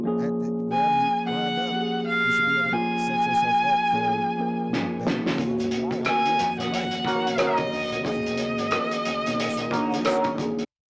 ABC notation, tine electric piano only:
X:1
M:4/4
L:1/16
Q:"Swing 16ths" 1/4=90
K:Ebm
V:1 name="Tine electric piano"
[F,B,DA]6 z [F,B,DA]3 [F,B,D=GA]4- [F,B,DGA] z | [F,B,DF]6 z [F,B,DA]3 [F,B,DB]3 z [F,B,DE]2 | [E,B,DFG]6 z [E,F,B,D]3 [E,B,DG]4- [E,B,DG] z | [E,B,DA]6 z [E,B,DE]3 [E,B,D=DE]3 z [E,B,_DA]2 |]